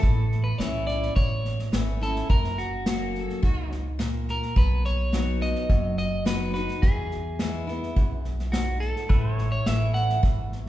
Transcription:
0.00 0.51 A1 medium
0.00 1.10 A2 medium
0.00 0.48 A4 medium
0.00 kick loud
0.00 snare soft
0.32 snare soft
0.44 0.58 B4 medium
0.58 1.08 B1 medium
0.58 0.87 E3 medium
0.58 0.87 A3 medium
0.58 0.87 C#4 medium
0.58 0.87 E4 medium
0.58 0.87 C#5 medium
0.58 snare medium
0.58 hi-hat pedal medium
0.87 1.16 C#4 soft
0.87 1.15 E4 medium
0.87 1.15 D5 loud
0.87 snare soft
1.02 snare soft
1.16 1.65 A1 medium
1.16 2.24 E2 medium
1.16 1.69 C#5 medium
1.16 kick loud
1.16 snare soft
1.45 snare soft
1.59 snare soft
1.72 2.20 G#1 medium
1.72 2.00 E3 medium
1.72 2.00 A3 soft
1.72 2.00 C#4 soft
1.72 2.00 E4 medium
1.72 snare loud
1.72 hi-hat pedal medium
2.01 2.29 C#4 soft
2.01 2.29 E4 medium
2.01 2.30 A4 medium
2.01 snare soft
2.16 snare soft
2.29 3.26 F#1 medium
2.29 3.37 F#2 medium
2.29 2.59 A#4 medium
2.29 kick loud
2.29 snare soft
2.44 snare soft
2.58 3.11 F#4 medium
2.58 snare soft
2.86 3.40 F#3 medium
2.86 3.40 A#3 medium
2.86 3.41 C#4 medium
2.86 3.41 F#4 medium
2.86 snare medium
2.86 hi-hat pedal medium
3.15 3.43 A4 medium
3.15 snare soft
3.29 snare soft
3.42 4.39 C#2 medium
3.42 3.96 G#2 medium
3.42 3.71 F#4 medium
3.42 kick loud
3.42 snare soft
3.72 snare soft
3.99 4.53 A#2 medium
3.99 snare loud
3.99 hi-hat pedal medium
4.28 4.57 A#4 medium
4.28 snare soft
4.42 snare soft
4.56 5.52 B1 medium
4.56 5.64 B2 medium
4.56 4.83 B4 medium
4.56 kick loud
4.56 snare soft
4.85 5.42 C#5 medium
4.85 snare soft
5.12 5.66 F#3 medium
5.12 5.67 B3 medium
5.12 5.67 D#4 medium
5.12 5.67 F#4 medium
5.12 snare medium
5.12 hi-hat pedal medium
5.41 5.97 D#5 medium
5.41 snare soft
5.55 snare soft
5.69 6.66 F#1 medium
5.69 6.77 F#2 medium
5.69 kick loud
5.69 snare soft
5.98 6.27 D#5 medium
5.98 snare soft
6.25 6.53 F#3 medium
6.25 6.53 B3 medium
6.25 6.53 D#4 medium
6.25 6.53 F#4 medium
6.25 6.53 B4 medium
6.25 snare loud
6.25 hi-hat pedal medium
6.54 6.82 D#4 medium
6.54 6.81 F#4 medium
6.54 6.83 B4 medium
6.54 snare soft
6.68 snare soft
6.82 7.90 E2 medium
6.82 7.79 E2 medium
6.82 8.48 G#4 medium
6.82 kick loud
6.82 snare soft
7.11 snare soft
7.39 7.66 E3 medium
7.39 7.67 G#3 medium
7.39 7.67 B3 medium
7.39 7.66 E4 medium
7.39 snare medium
7.39 hi-hat pedal medium
7.67 7.96 B3 soft
7.67 7.95 E4 medium
7.67 snare soft
7.83 snare soft
7.96 8.92 B1 medium
7.96 8.50 F#2 medium
7.96 kick loud
7.96 snare soft
8.25 snare soft
8.39 snare soft
8.52 9.07 G#2 medium
8.52 8.80 F#4 medium
8.52 snare loud
8.52 hi-hat pedal medium
8.80 9.47 A4 medium
8.80 snare soft
8.96 snare soft
9.09 9.58 A1 medium
9.09 10.17 A2 medium
9.09 9.34 B4 medium
9.09 10.68 E5 medium
9.09 kick loud
9.09 snare soft
9.34 10.68 C#5 medium
9.34 snare soft
9.52 9.67 C#5 medium
9.66 10.14 A1 medium
9.66 10.20 E3 medium
9.66 10.20 A3 medium
9.66 10.20 C#4 medium
9.66 10.21 E4 medium
9.66 9.94 E5 medium
9.66 snare medium
9.66 hi-hat pedal medium
9.94 10.21 F#5 medium
9.94 snare soft
10.09 snare soft
10.23 10.68 G#1 medium
10.23 10.68 E2 medium
10.23 kick loud
10.23 snare soft
10.52 snare soft

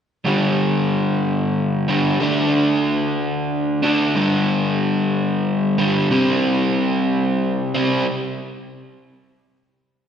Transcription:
0.25 1.86 G2 medium
0.25 1.87 D3 medium
0.25 1.87 G3 medium
1.88 2.20 G2 soft
1.88 2.19 D3 medium
1.88 2.19 G3 medium
2.20 3.82 D3 medium
2.20 3.82 A3 medium
2.20 3.82 D4 medium
3.83 4.15 D3 soft
3.83 4.15 A3 medium
3.83 4.14 D4 medium
4.16 5.77 G2 medium
4.16 5.77 D3 medium
4.16 5.78 G3 medium
5.78 6.10 G2 soft
5.78 6.10 D3 medium
5.78 6.12 G3 medium
6.11 7.72 C3 medium
6.11 7.72 G3 medium
6.11 7.73 C4 medium
7.74 8.06 C3 medium
7.74 8.05 G3 medium
7.74 8.05 C4 medium

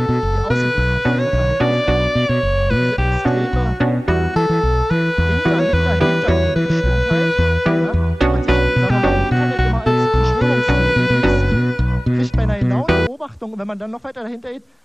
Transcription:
0.00 0.26 B3 medium
0.00 0.26 C#4 medium
0.00 0.26 D4 medium
0.00 0.26 F#4 medium
0.00 0.50 A4 medium
0.09 0.18 B2 loud
0.23 0.41 F#1 medium
0.50 0.68 B2 loud
0.50 1.20 B4 loud
0.78 0.96 B1 loud
1.05 1.23 B2 medium
1.05 1.34 B3 medium
1.05 1.34 C#4 medium
1.05 1.34 D4 medium
1.05 1.34 F#4 medium
1.19 1.61 C#5 loud
1.33 1.51 B1 medium
1.60 1.78 B2 loud
1.60 1.75 B3 medium
1.60 1.75 C#4 medium
1.60 1.75 D4 medium
1.60 1.75 F#4 medium
1.60 2.30 D5 loud
1.88 2.06 B1 loud
1.88 2.46 B3 medium
1.88 2.46 D4 medium
1.88 2.46 F#4 medium
2.15 2.24 B2 loud
2.29 2.38 B2 medium
2.29 2.72 C#5 loud
2.43 2.72 F#1 medium
2.70 2.88 B2 loud
2.70 2.97 B4 loud
2.98 3.16 B1 loud
2.98 3.27 G4 medium
3.25 3.43 B2 loud
3.25 3.54 B3 medium
3.25 3.55 C#4 medium
3.25 3.55 D4 medium
3.25 3.80 F#4 medium
3.25 3.55 F#4 medium
3.53 3.71 B1 loud
3.80 3.98 B2 medium
3.80 3.95 B3 medium
3.80 3.95 C#4 medium
3.80 3.95 D4 medium
3.80 3.95 F#4 medium
4.08 4.26 E2 loud
4.08 4.66 G3 medium
4.08 4.66 B3 medium
4.08 4.66 E4 medium
4.08 4.66 F#4 medium
4.08 4.34 F#4 medium
4.36 4.45 E3 medium
4.36 4.92 A4 loud
4.49 4.58 E3 medium
4.63 4.81 B1 medium
4.91 5.09 E3 loud
4.91 5.61 B4 loud
5.18 5.36 E2 loud
5.45 5.63 E3 loud
5.45 5.74 G3 medium
5.45 5.75 B3 medium
5.45 5.75 E4 medium
5.45 5.75 F#4 medium
5.59 5.75 C#5 loud
5.73 6.02 E2 medium
5.73 6.00 B4 loud
6.00 6.18 E3 medium
6.00 6.15 G3 medium
6.00 6.15 B3 medium
6.00 6.15 E4 medium
6.00 6.15 G4 medium
6.00 6.30 B4 loud
6.28 6.46 E2 loud
6.28 6.86 G3 medium
6.28 6.86 B3 medium
6.28 6.87 E4 medium
6.28 6.87 F#4 medium
6.28 6.55 C#5 loud
6.56 6.65 E3 medium
6.56 8.17 B4 loud
6.70 6.79 E3 loud
6.83 7.01 B1 medium
7.11 7.29 E3 medium
7.38 7.56 E2 loud
7.66 7.84 E3 loud
7.66 7.95 G3 medium
7.66 7.95 B3 medium
7.66 7.95 E4 medium
7.66 7.95 G4 medium
7.94 8.11 E2 loud
8.21 8.39 B1 loud
8.21 8.43 B3 loud
8.21 8.43 C#4 medium
8.21 8.43 D4 medium
8.21 8.43 F#4 loud
8.48 8.66 B1 loud
8.48 8.77 F#3 medium
8.48 8.77 B3 medium
8.48 8.78 C#4 medium
8.48 8.78 D4 medium
8.48 8.78 F#4 medium
8.48 8.91 B4 loud
8.76 8.85 B2 loud
8.90 8.99 B2 loud
8.90 9.31 G4 loud
9.03 9.22 F#1 medium
9.03 9.62 F#3 medium
9.03 9.62 B3 medium
9.03 9.62 C#4 medium
9.03 9.62 D4 medium
9.03 9.62 F#4 medium
9.31 9.49 B2 loud
9.31 9.57 F#4 medium
9.59 9.76 B1 loud
9.59 9.71 F#4 medium
9.86 10.04 B2 loud
9.86 10.43 A4 loud
10.13 10.31 B1 loud
10.41 10.59 B2 loud
10.41 12.06 B4 loud
10.68 10.86 B1 loud
10.68 10.97 F#3 medium
10.68 10.98 B3 medium
10.68 10.98 C#4 medium
10.68 10.98 D4 medium
10.68 10.98 F#4 medium
10.96 11.05 B2 loud
11.10 11.19 B2 loud
11.23 11.53 F#1 loud
11.23 11.82 F#3 medium
11.23 11.82 B3 medium
11.23 11.82 C#4 medium
11.23 11.82 D4 medium
11.23 11.82 F#4 loud
11.51 11.69 B2 loud
11.79 11.97 B1 loud
12.06 12.24 B2 loud
12.34 12.52 B1 loud
12.61 12.79 B2 medium
12.88 13.07 E2 loud
12.88 13.07 G3 medium
12.88 13.07 B3 medium
12.88 13.07 E4 medium
12.88 13.07 F#4 medium
12.88 13.07 G4 medium
12.88 13.07 B4 loud

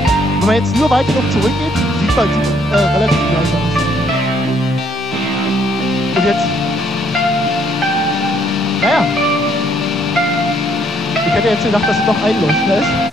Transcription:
0.00 1.07 D4 medium
0.05 0.38 G1 medium
0.05 0.38 G2 medium
0.05 1.76 G2 medium
0.05 0.38 D3 medium
0.05 0.39 G3 medium
0.05 1.37 A#5 medium
0.05 kick loud
0.05 closed hi-hat medium
0.40 0.71 G1 medium
0.40 0.71 G2 medium
0.40 0.71 D3 medium
0.40 closed hi-hat medium
0.74 1.38 G1 medium
0.74 1.40 A#4 medium
0.74 closed hi-hat medium
1.07 1.40 G2 medium
1.07 1.40 D3 medium
1.07 1.41 G3 medium
1.07 2.09 D4 medium
1.07 snare medium
1.07 closed hi-hat medium
1.41 1.72 G1 medium
1.41 1.72 G2 medium
1.41 1.72 D3 medium
1.41 2.09 A#4 medium
1.41 closed hi-hat medium
1.75 2.09 E2 medium
1.75 2.06 G2 medium
1.75 2.06 D3 medium
1.75 2.09 A#3 medium
1.75 closed hi-hat medium
2.08 2.40 D2 medium
2.08 3.78 D3 medium
2.08 2.41 D3 medium
2.08 2.41 F3 medium
2.08 2.42 A3 medium
2.08 2.73 D5 medium
2.08 kick loud
2.08 closed hi-hat medium
2.42 2.73 D2 medium
2.42 2.74 D3 medium
2.42 2.74 F3 medium
2.42 closed hi-hat medium
2.73 3.40 D2 medium
2.73 3.43 A4 medium
2.73 3.08 F5 medium
2.78 closed hi-hat medium
3.08 3.42 D3 medium
3.08 3.43 F3 loud
3.08 4.12 D4 medium
3.08 3.74 D5 medium
3.08 snare loud
3.08 closed hi-hat medium
3.12 3.43 A3 medium
3.44 4.08 A1 medium
3.44 3.75 D3 medium
3.44 3.75 F3 medium
3.44 4.12 A4 medium
3.44 closed hi-hat medium
3.76 4.08 D3 medium
3.76 4.08 F3 medium
3.76 5.80 C4 medium
3.76 4.08 D5 medium
3.76 closed hi-hat medium
4.09 4.42 C3 medium
4.09 5.79 C3 medium
4.09 4.43 G3 medium
4.09 4.43 C4 medium
4.09 5.41 E5 medium
4.45 4.76 C3 medium
4.45 4.76 G3 medium
4.78 5.45 G4 medium
5.11 5.44 C3 medium
5.11 5.44 G3 medium
5.11 5.45 C4 medium
5.11 6.13 E4 medium
5.46 5.77 C3 medium
5.46 5.77 G3 medium
5.46 6.14 G4 medium
5.79 6.10 C3 medium
5.79 6.10 G3 medium
5.79 6.14 C4 medium
6.13 6.77 D3 medium
6.13 6.48 F3 medium
6.13 6.46 A3 loud
6.13 6.45 D4 medium
6.13 7.14 F5 loud
6.46 6.79 F3 medium
6.46 6.80 A3 medium
6.46 6.81 D4 medium
6.78 7.45 D3 medium
6.78 7.15 F3 medium
6.78 7.13 A3 loud
6.78 7.12 D4 loud
7.12 7.47 F3 medium
7.12 7.46 A3 medium
7.12 7.48 D4 medium
7.12 7.82 F5 loud
7.46 8.11 D3 medium
7.46 7.81 F3 medium
7.46 7.79 A3 medium
7.46 7.79 D4 medium
7.79 8.13 F3 medium
7.79 8.13 A3 medium
7.79 8.14 D4 medium
7.79 8.82 G5 loud
8.12 8.81 G2 medium
8.12 8.78 D3 medium
8.12 8.48 G3 loud
8.12 8.46 A#3 loud
8.12 8.46 D4 loud
8.47 8.79 G3 medium
8.47 8.80 A#3 medium
8.47 8.82 D4 medium
8.79 9.46 D3 medium
8.79 9.14 G3 medium
8.79 9.13 A#3 loud
8.79 9.12 D4 loud
8.79 9.17 F5 loud
9.13 9.47 G3 medium
9.13 9.48 A#3 medium
9.13 9.49 D4 medium
9.13 9.87 D5 loud
9.47 10.13 D3 medium
9.47 9.82 G3 medium
9.47 9.81 A#3 medium
9.47 9.80 D4 medium
9.81 10.14 G3 medium
9.81 10.14 A#3 medium
9.81 10.13 D4 medium
10.15 10.81 D3 loud
10.15 10.50 F3 loud
10.15 10.50 A3 medium
10.15 10.48 D4 loud
10.15 11.15 F5 loud
10.49 10.82 F3 medium
10.49 10.83 A3 medium
10.49 10.83 D4 medium
10.82 11.47 D3 medium
10.82 11.16 F3 medium
10.82 11.16 A3 loud
10.82 11.14 D4 loud
11.15 11.48 F3 medium
11.15 11.49 A3 medium
11.15 11.49 D4 medium
11.15 11.83 F5 loud
11.48 12.14 D3 medium
11.48 11.84 F3 medium
11.48 11.83 A3 medium
11.48 11.81 D4 medium
11.82 12.15 F3 medium
11.82 12.17 A3 medium
11.82 12.14 D4 medium
11.82 12.48 G5 loud
12.15 12.82 A2 medium
12.15 12.81 E3 medium
12.15 12.51 A3 medium
12.15 12.50 C4 loud
12.15 12.48 E4 loud
12.49 12.83 A3 medium
12.49 12.84 C4 medium
12.49 12.84 E4 medium
12.49 12.81 G5 loud
12.82 13.10 E3 medium
12.82 13.10 A3 medium
12.82 13.10 C4 medium
12.82 13.10 E4 loud
12.82 13.10 F5 medium

